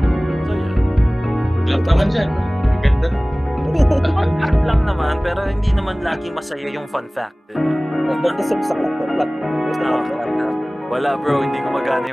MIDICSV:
0, 0, Header, 1, 7, 480
1, 0, Start_track
1, 0, Key_signature, -6, "minor"
1, 0, Tempo, 468384
1, 35, Time_signature, 4, 2, 24, 8
1, 12370, End_track
2, 0, Start_track
2, 0, Title_t, "String section"
2, 0, Program_c, 0, 48
2, 21, Note_on_c, 0, 73, 65
2, 26, Note_on_c, 0, 82, 64
2, 27, Note_on_c, 0, 75, 74
2, 27, Note_on_c, 0, 85, 78
2, 1932, Note_off_c, 0, 73, 0
2, 1934, Note_off_c, 0, 82, 0
2, 1935, Note_off_c, 0, 85, 0
2, 1962, Note_on_c, 0, 78, 62
2, 1963, Note_on_c, 0, 80, 60
2, 3869, Note_off_c, 0, 78, 0
2, 3879, Note_on_c, 0, 77, 63
2, 5770, Note_off_c, 0, 75, 0
2, 5778, Note_off_c, 0, 80, 0
2, 5791, Note_off_c, 0, 77, 0
2, 12370, End_track
3, 0, Start_track
3, 0, Title_t, "Grand piano"
3, 0, Program_c, 1, 0
3, 0, Note_on_c, 1, 65, 57
3, 0, Note_on_c, 1, 74, 67
3, 18, Note_on_c, 1, 58, 56
3, 24, Note_on_c, 1, 51, 53
3, 25, Note_on_c, 1, 63, 53
3, 33, Note_on_c, 1, 66, 59
3, 36, Note_on_c, 1, 73, 64
3, 278, Note_off_c, 1, 74, 0
3, 282, Note_off_c, 1, 65, 0
3, 314, Note_off_c, 1, 58, 0
3, 317, Note_off_c, 1, 63, 0
3, 322, Note_off_c, 1, 66, 0
3, 323, Note_off_c, 1, 73, 0
3, 392, Note_on_c, 1, 58, 60
3, 401, Note_on_c, 1, 63, 58
3, 407, Note_on_c, 1, 66, 57
3, 414, Note_on_c, 1, 73, 71
3, 665, Note_off_c, 1, 58, 0
3, 670, Note_off_c, 1, 63, 0
3, 673, Note_off_c, 1, 66, 0
3, 676, Note_off_c, 1, 73, 0
3, 737, Note_off_c, 1, 51, 0
3, 772, Note_on_c, 1, 58, 60
3, 775, Note_on_c, 1, 63, 57
3, 783, Note_on_c, 1, 66, 51
3, 791, Note_on_c, 1, 70, 67
3, 1112, Note_off_c, 1, 58, 0
3, 1114, Note_off_c, 1, 63, 0
3, 1118, Note_off_c, 1, 66, 0
3, 1122, Note_off_c, 1, 70, 0
3, 1253, Note_on_c, 1, 58, 61
3, 1261, Note_on_c, 1, 63, 62
3, 1267, Note_on_c, 1, 66, 54
3, 1273, Note_on_c, 1, 68, 72
3, 1495, Note_off_c, 1, 58, 0
3, 1499, Note_off_c, 1, 63, 0
3, 1502, Note_off_c, 1, 66, 0
3, 1505, Note_off_c, 1, 68, 0
3, 1599, Note_on_c, 1, 58, 67
3, 1605, Note_on_c, 1, 63, 60
3, 1610, Note_on_c, 1, 66, 58
3, 1617, Note_on_c, 1, 70, 71
3, 1865, Note_off_c, 1, 58, 0
3, 1868, Note_off_c, 1, 63, 0
3, 1871, Note_off_c, 1, 66, 0
3, 1874, Note_off_c, 1, 70, 0
3, 1947, Note_on_c, 1, 59, 62
3, 1953, Note_on_c, 1, 51, 53
3, 1953, Note_on_c, 1, 66, 58
3, 1956, Note_on_c, 1, 68, 53
3, 1963, Note_on_c, 1, 75, 71
3, 2241, Note_off_c, 1, 59, 0
3, 2245, Note_off_c, 1, 66, 0
3, 2246, Note_off_c, 1, 68, 0
3, 2249, Note_off_c, 1, 75, 0
3, 2321, Note_on_c, 1, 59, 78
3, 2326, Note_on_c, 1, 66, 65
3, 2332, Note_on_c, 1, 68, 67
3, 2337, Note_on_c, 1, 78, 83
3, 2593, Note_off_c, 1, 59, 0
3, 2595, Note_off_c, 1, 66, 0
3, 2598, Note_off_c, 1, 68, 0
3, 2601, Note_off_c, 1, 78, 0
3, 2666, Note_off_c, 1, 51, 0
3, 2709, Note_on_c, 1, 59, 65
3, 2712, Note_on_c, 1, 66, 64
3, 2720, Note_on_c, 1, 68, 65
3, 2727, Note_on_c, 1, 75, 78
3, 3044, Note_off_c, 1, 59, 0
3, 3046, Note_off_c, 1, 66, 0
3, 3050, Note_off_c, 1, 68, 0
3, 3053, Note_off_c, 1, 75, 0
3, 3185, Note_on_c, 1, 59, 76
3, 3189, Note_on_c, 1, 66, 71
3, 3197, Note_on_c, 1, 68, 70
3, 3209, Note_on_c, 1, 77, 78
3, 3425, Note_off_c, 1, 59, 0
3, 3428, Note_off_c, 1, 66, 0
3, 3432, Note_off_c, 1, 68, 0
3, 3438, Note_off_c, 1, 77, 0
3, 3534, Note_on_c, 1, 59, 81
3, 3542, Note_on_c, 1, 66, 78
3, 3544, Note_on_c, 1, 68, 68
3, 3554, Note_on_c, 1, 71, 79
3, 3797, Note_off_c, 1, 59, 0
3, 3801, Note_off_c, 1, 66, 0
3, 3802, Note_off_c, 1, 68, 0
3, 3807, Note_off_c, 1, 71, 0
3, 3886, Note_on_c, 1, 59, 78
3, 3890, Note_on_c, 1, 65, 74
3, 3896, Note_on_c, 1, 68, 64
3, 3903, Note_on_c, 1, 75, 90
3, 4175, Note_off_c, 1, 59, 0
3, 4177, Note_off_c, 1, 65, 0
3, 4180, Note_off_c, 1, 68, 0
3, 4184, Note_off_c, 1, 75, 0
3, 4262, Note_on_c, 1, 59, 74
3, 4270, Note_on_c, 1, 65, 64
3, 4272, Note_on_c, 1, 68, 70
3, 4279, Note_on_c, 1, 75, 77
3, 4528, Note_off_c, 1, 59, 0
3, 4532, Note_off_c, 1, 65, 0
3, 4533, Note_off_c, 1, 68, 0
3, 4536, Note_off_c, 1, 75, 0
3, 4636, Note_on_c, 1, 59, 71
3, 4643, Note_on_c, 1, 65, 62
3, 4649, Note_on_c, 1, 68, 70
3, 4653, Note_on_c, 1, 75, 81
3, 4972, Note_off_c, 1, 59, 0
3, 4976, Note_off_c, 1, 65, 0
3, 4979, Note_off_c, 1, 68, 0
3, 4981, Note_off_c, 1, 75, 0
3, 5115, Note_on_c, 1, 59, 76
3, 5119, Note_on_c, 1, 65, 65
3, 5126, Note_on_c, 1, 68, 71
3, 5134, Note_on_c, 1, 75, 83
3, 5338, Note_on_c, 1, 80, 57
3, 5339, Note_off_c, 1, 75, 0
3, 5347, Note_on_c, 1, 71, 52
3, 5355, Note_off_c, 1, 59, 0
3, 5357, Note_off_c, 1, 65, 0
3, 5360, Note_off_c, 1, 68, 0
3, 5591, Note_off_c, 1, 80, 0
3, 5596, Note_off_c, 1, 71, 0
3, 5600, Note_on_c, 1, 83, 59
3, 5612, Note_on_c, 1, 75, 45
3, 6059, Note_off_c, 1, 83, 0
3, 6065, Note_off_c, 1, 75, 0
3, 7735, Note_on_c, 1, 61, 78
3, 7738, Note_on_c, 1, 63, 69
3, 7743, Note_on_c, 1, 51, 64
3, 7745, Note_on_c, 1, 66, 68
3, 7751, Note_on_c, 1, 70, 68
3, 7752, Note_on_c, 1, 75, 77
3, 8023, Note_off_c, 1, 61, 0
3, 8025, Note_off_c, 1, 63, 0
3, 8029, Note_off_c, 1, 66, 0
3, 8031, Note_off_c, 1, 70, 0
3, 8032, Note_off_c, 1, 75, 0
3, 8110, Note_on_c, 1, 61, 77
3, 8115, Note_on_c, 1, 63, 71
3, 8116, Note_on_c, 1, 66, 74
3, 8122, Note_on_c, 1, 70, 74
3, 8128, Note_on_c, 1, 77, 80
3, 8446, Note_off_c, 1, 51, 0
3, 8472, Note_off_c, 1, 61, 0
3, 8474, Note_off_c, 1, 63, 0
3, 8475, Note_off_c, 1, 66, 0
3, 8478, Note_off_c, 1, 70, 0
3, 8481, Note_off_c, 1, 77, 0
3, 8586, Note_on_c, 1, 61, 74
3, 8587, Note_on_c, 1, 63, 71
3, 8593, Note_on_c, 1, 66, 69
3, 8602, Note_on_c, 1, 70, 69
3, 8604, Note_on_c, 1, 75, 84
3, 8851, Note_off_c, 1, 61, 0
3, 8852, Note_off_c, 1, 63, 0
3, 8855, Note_off_c, 1, 66, 0
3, 8859, Note_off_c, 1, 70, 0
3, 8860, Note_off_c, 1, 75, 0
3, 8953, Note_on_c, 1, 61, 75
3, 8956, Note_on_c, 1, 63, 71
3, 8963, Note_on_c, 1, 66, 72
3, 8970, Note_on_c, 1, 70, 67
3, 8972, Note_on_c, 1, 75, 85
3, 9192, Note_off_c, 1, 61, 0
3, 9194, Note_off_c, 1, 63, 0
3, 9197, Note_off_c, 1, 66, 0
3, 9201, Note_off_c, 1, 70, 0
3, 9202, Note_off_c, 1, 75, 0
3, 9298, Note_on_c, 1, 61, 79
3, 9302, Note_on_c, 1, 63, 77
3, 9305, Note_on_c, 1, 66, 70
3, 9308, Note_on_c, 1, 70, 78
3, 9312, Note_on_c, 1, 77, 98
3, 9560, Note_off_c, 1, 61, 0
3, 9562, Note_off_c, 1, 63, 0
3, 9564, Note_off_c, 1, 66, 0
3, 9565, Note_off_c, 1, 70, 0
3, 9567, Note_off_c, 1, 77, 0
3, 9641, Note_on_c, 1, 59, 77
3, 9650, Note_on_c, 1, 63, 72
3, 9652, Note_on_c, 1, 66, 72
3, 9654, Note_on_c, 1, 51, 62
3, 9660, Note_on_c, 1, 68, 70
3, 9663, Note_on_c, 1, 75, 83
3, 9932, Note_off_c, 1, 59, 0
3, 9936, Note_off_c, 1, 63, 0
3, 9937, Note_off_c, 1, 66, 0
3, 9941, Note_off_c, 1, 68, 0
3, 9943, Note_off_c, 1, 75, 0
3, 10017, Note_on_c, 1, 59, 80
3, 10022, Note_on_c, 1, 63, 78
3, 10026, Note_on_c, 1, 66, 70
3, 10031, Note_on_c, 1, 68, 72
3, 10035, Note_on_c, 1, 77, 92
3, 10355, Note_off_c, 1, 51, 0
3, 10380, Note_off_c, 1, 59, 0
3, 10382, Note_off_c, 1, 63, 0
3, 10385, Note_off_c, 1, 66, 0
3, 10387, Note_off_c, 1, 68, 0
3, 10389, Note_off_c, 1, 77, 0
3, 10485, Note_on_c, 1, 59, 100
3, 10493, Note_on_c, 1, 63, 80
3, 10499, Note_on_c, 1, 66, 83
3, 10501, Note_on_c, 1, 68, 85
3, 10509, Note_on_c, 1, 75, 99
3, 10755, Note_off_c, 1, 59, 0
3, 10759, Note_off_c, 1, 63, 0
3, 10762, Note_off_c, 1, 66, 0
3, 10763, Note_off_c, 1, 68, 0
3, 10767, Note_off_c, 1, 75, 0
3, 10880, Note_on_c, 1, 78, 69
3, 10885, Note_on_c, 1, 70, 65
3, 11075, Note_off_c, 1, 78, 0
3, 11078, Note_off_c, 1, 70, 0
3, 11083, Note_on_c, 1, 82, 69
3, 11089, Note_on_c, 1, 73, 64
3, 11335, Note_off_c, 1, 82, 0
3, 11339, Note_off_c, 1, 73, 0
3, 11350, Note_on_c, 1, 80, 67
3, 11356, Note_on_c, 1, 71, 54
3, 11551, Note_on_c, 1, 59, 77
3, 11557, Note_on_c, 1, 61, 72
3, 11559, Note_on_c, 1, 49, 64
3, 11561, Note_on_c, 1, 65, 70
3, 11566, Note_on_c, 1, 68, 74
3, 11570, Note_on_c, 1, 73, 88
3, 11802, Note_off_c, 1, 80, 0
3, 11805, Note_off_c, 1, 71, 0
3, 11840, Note_off_c, 1, 59, 0
3, 11843, Note_off_c, 1, 61, 0
3, 11845, Note_off_c, 1, 65, 0
3, 11848, Note_off_c, 1, 68, 0
3, 11850, Note_off_c, 1, 73, 0
3, 11926, Note_on_c, 1, 59, 82
3, 11933, Note_on_c, 1, 61, 73
3, 11938, Note_on_c, 1, 64, 64
3, 11940, Note_on_c, 1, 68, 79
3, 11945, Note_on_c, 1, 75, 91
3, 11984, Note_off_c, 1, 64, 0
3, 11993, Note_on_c, 1, 65, 74
3, 12261, Note_off_c, 1, 49, 0
3, 12288, Note_off_c, 1, 59, 0
3, 12291, Note_off_c, 1, 61, 0
3, 12295, Note_off_c, 1, 68, 0
3, 12297, Note_off_c, 1, 75, 0
3, 12321, Note_off_c, 1, 65, 0
3, 12370, End_track
4, 0, Start_track
4, 0, Title_t, "Horn section"
4, 0, Program_c, 2, 61
4, 7748, Note_on_c, 2, 66, 100
4, 7751, Note_on_c, 2, 61, 77
4, 7753, Note_on_c, 2, 58, 67
4, 8188, Note_off_c, 2, 66, 0
4, 8239, Note_on_c, 2, 70, 120
4, 8477, Note_off_c, 2, 70, 0
4, 8486, Note_off_c, 2, 61, 0
4, 8498, Note_on_c, 2, 61, 73
4, 8517, Note_on_c, 2, 68, 107
4, 8662, Note_off_c, 2, 58, 0
4, 8968, Note_off_c, 2, 61, 0
4, 8977, Note_on_c, 2, 58, 65
4, 8979, Note_off_c, 2, 68, 0
4, 8980, Note_on_c, 2, 61, 63
4, 8996, Note_on_c, 2, 66, 90
4, 9457, Note_off_c, 2, 66, 0
4, 9617, Note_off_c, 2, 58, 0
4, 9618, Note_off_c, 2, 61, 0
4, 9666, Note_on_c, 2, 66, 126
4, 9672, Note_on_c, 2, 59, 93
4, 10571, Note_off_c, 2, 66, 0
4, 10574, Note_off_c, 2, 59, 0
4, 11552, Note_on_c, 2, 68, 108
4, 11561, Note_on_c, 2, 59, 79
4, 11561, Note_on_c, 2, 65, 80
4, 11998, Note_off_c, 2, 68, 0
4, 12040, Note_on_c, 2, 71, 121
4, 12302, Note_on_c, 2, 70, 104
4, 12304, Note_off_c, 2, 71, 0
4, 12370, Note_off_c, 2, 59, 0
4, 12370, Note_off_c, 2, 65, 0
4, 12370, Note_off_c, 2, 70, 0
4, 12370, End_track
5, 0, Start_track
5, 0, Title_t, "Tonewheel organ"
5, 0, Program_c, 3, 16
5, 0, Note_on_c, 3, 53, 52
5, 0, Note_on_c, 3, 62, 62
5, 16, Note_on_c, 3, 54, 49
5, 26, Note_on_c, 3, 66, 64
5, 27, Note_on_c, 3, 61, 43
5, 31, Note_on_c, 3, 65, 52
5, 32, Note_on_c, 3, 73, 93
5, 35, Note_on_c, 3, 70, 65
5, 270, Note_off_c, 3, 62, 0
5, 276, Note_off_c, 3, 53, 0
5, 360, Note_off_c, 3, 54, 0
5, 366, Note_off_c, 3, 61, 0
5, 368, Note_off_c, 3, 65, 0
5, 741, Note_off_c, 3, 73, 0
5, 767, Note_off_c, 3, 66, 0
5, 771, Note_off_c, 3, 70, 0
5, 780, Note_on_c, 3, 66, 61
5, 781, Note_on_c, 3, 61, 61
5, 783, Note_on_c, 3, 70, 81
5, 1467, Note_off_c, 3, 61, 0
5, 1468, Note_off_c, 3, 66, 0
5, 1477, Note_off_c, 3, 70, 0
5, 1479, Note_on_c, 3, 61, 49
5, 1480, Note_on_c, 3, 66, 44
5, 1490, Note_on_c, 3, 70, 70
5, 1949, Note_off_c, 3, 66, 0
5, 1956, Note_on_c, 3, 58, 50
5, 1957, Note_on_c, 3, 59, 46
5, 1961, Note_on_c, 3, 66, 57
5, 2671, Note_off_c, 3, 58, 0
5, 2671, Note_off_c, 3, 59, 0
5, 2673, Note_off_c, 3, 66, 0
5, 3634, Note_off_c, 3, 61, 0
5, 3639, Note_off_c, 3, 70, 0
5, 3881, Note_on_c, 3, 56, 52
5, 3891, Note_on_c, 3, 59, 46
5, 3892, Note_on_c, 3, 63, 53
5, 5108, Note_off_c, 3, 56, 0
5, 5115, Note_off_c, 3, 59, 0
5, 5115, Note_off_c, 3, 63, 0
5, 5120, Note_on_c, 3, 56, 38
5, 5127, Note_on_c, 3, 59, 36
5, 5128, Note_on_c, 3, 63, 46
5, 5311, Note_off_c, 3, 56, 0
5, 5315, Note_off_c, 3, 59, 0
5, 5315, Note_off_c, 3, 63, 0
5, 5814, Note_on_c, 3, 56, 48
5, 5821, Note_on_c, 3, 62, 44
5, 5831, Note_on_c, 3, 65, 53
5, 6527, Note_off_c, 3, 56, 0
5, 6531, Note_off_c, 3, 62, 0
5, 6536, Note_off_c, 3, 65, 0
5, 6781, Note_on_c, 3, 56, 45
5, 6788, Note_on_c, 3, 62, 36
5, 6790, Note_on_c, 3, 65, 52
5, 7021, Note_off_c, 3, 56, 0
5, 7025, Note_off_c, 3, 62, 0
5, 7026, Note_off_c, 3, 65, 0
5, 7745, Note_on_c, 3, 54, 68
5, 7745, Note_on_c, 3, 61, 66
5, 7748, Note_on_c, 3, 58, 68
5, 7748, Note_on_c, 3, 65, 63
5, 7749, Note_on_c, 3, 51, 70
5, 7802, Note_on_c, 3, 66, 72
5, 7807, Note_off_c, 3, 65, 0
5, 9616, Note_off_c, 3, 54, 0
5, 9616, Note_off_c, 3, 61, 0
5, 9618, Note_off_c, 3, 51, 0
5, 9618, Note_off_c, 3, 58, 0
5, 9638, Note_on_c, 3, 56, 61
5, 9640, Note_on_c, 3, 39, 74
5, 9642, Note_on_c, 3, 67, 68
5, 9645, Note_off_c, 3, 66, 0
5, 9645, Note_on_c, 3, 59, 69
5, 9646, Note_on_c, 3, 54, 62
5, 9647, Note_on_c, 3, 63, 69
5, 9704, Note_on_c, 3, 68, 83
5, 9710, Note_off_c, 3, 67, 0
5, 11513, Note_off_c, 3, 56, 0
5, 11514, Note_off_c, 3, 39, 0
5, 11517, Note_off_c, 3, 59, 0
5, 11518, Note_off_c, 3, 54, 0
5, 11518, Note_off_c, 3, 63, 0
5, 11547, Note_off_c, 3, 68, 0
5, 11568, Note_on_c, 3, 61, 67
5, 11569, Note_on_c, 3, 51, 55
5, 11569, Note_on_c, 3, 68, 78
5, 11572, Note_on_c, 3, 59, 70
5, 11576, Note_on_c, 3, 56, 70
5, 11627, Note_off_c, 3, 51, 0
5, 11628, Note_on_c, 3, 53, 79
5, 12370, Note_off_c, 3, 53, 0
5, 12370, Note_off_c, 3, 56, 0
5, 12370, Note_off_c, 3, 59, 0
5, 12370, Note_off_c, 3, 61, 0
5, 12370, Note_off_c, 3, 68, 0
5, 12370, End_track
6, 0, Start_track
6, 0, Title_t, "Fingered electric bass"
6, 0, Program_c, 4, 33
6, 37, Note_on_c, 4, 39, 78
6, 444, Note_off_c, 4, 39, 0
6, 517, Note_on_c, 4, 42, 74
6, 924, Note_off_c, 4, 42, 0
6, 1000, Note_on_c, 4, 46, 75
6, 1407, Note_off_c, 4, 46, 0
6, 1474, Note_on_c, 4, 41, 77
6, 1884, Note_off_c, 4, 41, 0
6, 1958, Note_on_c, 4, 39, 77
6, 2368, Note_off_c, 4, 39, 0
6, 2440, Note_on_c, 4, 42, 72
6, 2850, Note_off_c, 4, 42, 0
6, 2923, Note_on_c, 4, 35, 75
6, 3332, Note_off_c, 4, 35, 0
6, 3400, Note_on_c, 4, 37, 81
6, 3631, Note_off_c, 4, 37, 0
6, 3672, Note_on_c, 4, 39, 76
6, 3853, Note_off_c, 4, 39, 0
6, 3884, Note_on_c, 4, 41, 99
6, 4369, Note_off_c, 4, 41, 0
6, 4369, Note_on_c, 4, 39, 77
6, 4778, Note_off_c, 4, 39, 0
6, 4855, Note_on_c, 4, 37, 84
6, 5263, Note_off_c, 4, 37, 0
6, 5333, Note_on_c, 4, 30, 79
6, 5562, Note_off_c, 4, 30, 0
6, 5602, Note_on_c, 4, 32, 72
6, 5783, Note_off_c, 4, 32, 0
6, 12370, End_track
7, 0, Start_track
7, 0, Title_t, "Drums"
7, 32, Note_on_c, 9, 42, 66
7, 35, Note_on_c, 9, 36, 81
7, 135, Note_off_c, 9, 42, 0
7, 137, Note_off_c, 9, 36, 0
7, 304, Note_on_c, 9, 42, 59
7, 307, Note_on_c, 9, 37, 86
7, 406, Note_off_c, 9, 42, 0
7, 410, Note_off_c, 9, 37, 0
7, 518, Note_on_c, 9, 42, 69
7, 620, Note_off_c, 9, 42, 0
7, 782, Note_on_c, 9, 37, 87
7, 784, Note_on_c, 9, 42, 56
7, 786, Note_on_c, 9, 36, 72
7, 884, Note_off_c, 9, 37, 0
7, 887, Note_off_c, 9, 42, 0
7, 889, Note_off_c, 9, 36, 0
7, 989, Note_on_c, 9, 42, 77
7, 999, Note_on_c, 9, 36, 102
7, 1091, Note_off_c, 9, 42, 0
7, 1101, Note_off_c, 9, 36, 0
7, 1265, Note_on_c, 9, 42, 63
7, 1270, Note_on_c, 9, 37, 94
7, 1368, Note_off_c, 9, 42, 0
7, 1372, Note_off_c, 9, 37, 0
7, 1485, Note_on_c, 9, 42, 80
7, 1588, Note_off_c, 9, 42, 0
7, 1744, Note_on_c, 9, 37, 101
7, 1748, Note_on_c, 9, 42, 67
7, 1847, Note_off_c, 9, 37, 0
7, 1851, Note_off_c, 9, 42, 0
7, 1959, Note_on_c, 9, 36, 86
7, 1962, Note_on_c, 9, 42, 70
7, 2061, Note_off_c, 9, 36, 0
7, 2065, Note_off_c, 9, 42, 0
7, 2233, Note_on_c, 9, 42, 63
7, 2237, Note_on_c, 9, 37, 92
7, 2336, Note_off_c, 9, 42, 0
7, 2339, Note_off_c, 9, 37, 0
7, 2441, Note_on_c, 9, 42, 74
7, 2543, Note_off_c, 9, 42, 0
7, 2701, Note_on_c, 9, 37, 95
7, 2703, Note_on_c, 9, 42, 54
7, 2710, Note_on_c, 9, 36, 73
7, 2803, Note_off_c, 9, 37, 0
7, 2806, Note_off_c, 9, 42, 0
7, 2812, Note_off_c, 9, 36, 0
7, 2909, Note_on_c, 9, 42, 79
7, 2922, Note_on_c, 9, 36, 109
7, 3012, Note_off_c, 9, 42, 0
7, 3025, Note_off_c, 9, 36, 0
7, 3189, Note_on_c, 9, 42, 67
7, 3193, Note_on_c, 9, 37, 81
7, 3291, Note_off_c, 9, 42, 0
7, 3296, Note_off_c, 9, 37, 0
7, 3409, Note_on_c, 9, 42, 74
7, 3511, Note_off_c, 9, 42, 0
7, 3664, Note_on_c, 9, 37, 97
7, 3668, Note_on_c, 9, 42, 63
7, 3767, Note_off_c, 9, 37, 0
7, 3771, Note_off_c, 9, 42, 0
7, 3881, Note_on_c, 9, 42, 69
7, 3885, Note_on_c, 9, 36, 83
7, 3984, Note_off_c, 9, 42, 0
7, 3987, Note_off_c, 9, 36, 0
7, 4155, Note_on_c, 9, 42, 61
7, 4159, Note_on_c, 9, 37, 90
7, 4258, Note_off_c, 9, 42, 0
7, 4261, Note_off_c, 9, 37, 0
7, 4360, Note_on_c, 9, 42, 71
7, 4462, Note_off_c, 9, 42, 0
7, 4634, Note_on_c, 9, 37, 86
7, 4636, Note_on_c, 9, 42, 56
7, 4641, Note_on_c, 9, 36, 86
7, 4736, Note_off_c, 9, 37, 0
7, 4739, Note_off_c, 9, 42, 0
7, 4743, Note_off_c, 9, 36, 0
7, 4839, Note_on_c, 9, 42, 85
7, 4852, Note_on_c, 9, 36, 106
7, 4941, Note_off_c, 9, 42, 0
7, 4955, Note_off_c, 9, 36, 0
7, 5118, Note_on_c, 9, 42, 68
7, 5122, Note_on_c, 9, 37, 87
7, 5220, Note_off_c, 9, 42, 0
7, 5225, Note_off_c, 9, 37, 0
7, 5337, Note_on_c, 9, 42, 80
7, 5440, Note_off_c, 9, 42, 0
7, 5592, Note_on_c, 9, 37, 94
7, 5596, Note_on_c, 9, 42, 66
7, 5695, Note_off_c, 9, 37, 0
7, 5699, Note_off_c, 9, 42, 0
7, 5812, Note_on_c, 9, 49, 63
7, 5813, Note_on_c, 9, 36, 78
7, 5914, Note_off_c, 9, 49, 0
7, 5915, Note_off_c, 9, 36, 0
7, 12370, End_track
0, 0, End_of_file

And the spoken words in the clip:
So, yun. Club naman dyan. Ang ganda nun. fun fact lang naman, pero hindi naman laging masaya yung fun fact, di ba? That deserves a clap, clap. Where's the Oh, clap, clap, clap. Wala bro, hindi gumagana